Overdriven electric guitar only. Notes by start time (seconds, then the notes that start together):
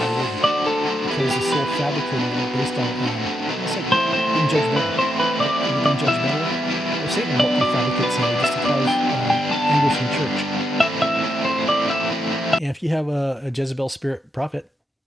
0.00 A3 D4 F#4 C5
0.21 A3 D4 F#4 C5
0.43 D3 F#3 A3 D4 F#4 C5
0.64 A3 D4 F#4 C5
0.86 D3 F#3 A3 D4 F#4 C5
1.08 E3 B3 E4 G4 B4
1.30 E3 B3 E4 G4 B4
1.53 E4 G4 B4
1.74 B3 E4 G4 B4
1.95 E4 G4 B4
2.18 B2 F#3 B3 D4 F#4 B4
2.39 B3 D4 F#4 B4
2.61 B2 F#3 B3 D4 F#4 B4
2.83 B3 D4 F#4 B4
3.05 D3 A3 C4 F#4 A4
3.26 C4 F#4 A4
3.48 B2 D#3 F#3 B3 D#4 A4
3.70 F#3 B3 D#4 A4
3.92 A2 E3 A3 C4 E4
4.13 A3 C4 E4
4.34 A2 E3 A3 C4 E4
4.55 A3 C4 E4
4.77 E3 A3 C4 E4
4.99 A2 E3 A3 C4 E4
5.20 E3 A3 C4 E4
5.42 A3 C4 E4
5.63 E3 G3 B3 E4
5.84 G3 B3 E4
6.05 E3 G3 B3 E4
6.27 G3 B3 E4
6.49 E3 G3 B3 E4
6.70 E3 G3 B3 E4
6.92 E3 G3 B3 E4
7.14 G3 B3 E4
7.36 B2 F#3 B3 D4
7.58 F#3 B3 D4
7.79 B2 F#3 B3 D4
8.00 F#3 B3 D4
8.22 B2 F#3 B3 D4
8.43 B2 F#3 B3 D4
8.64 B2 F#3 B3 D4
8.86 F#3 B3 D4
9.08 G2 D3 G3 B3
9.12 D4
9.30 G3 B3 D4
9.50 G2 D3 G3 B3 D4
9.72 G3 B3 D4
9.93 D3 G3 B3 D4
10.15 G2 D3 G3 B3 D4
10.36 D3 G3 B3 D4
10.57 G3 B3 D4
10.80 A2 E3 A3 C4 E4
11.00 A3 C4 E4
11.23 A2 E3 A3 C4 E4
11.46 A3 C4 E4
11.66 E3 A3 C4 E4
11.88 A2 E3 A3 C4 E4
12.10 E3 A3 C4 E4
12.31 A3 C4 E4
12.52 E3 G3 B3 E4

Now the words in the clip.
I wouldn't, because the soul fabricated it based on, um, you know, it's like being judgmental, right? Either being judgmental, or Satan will help you fabricate somebody just to cause um, anguish in the church. And if you have a, a Jezebel spirit prophet,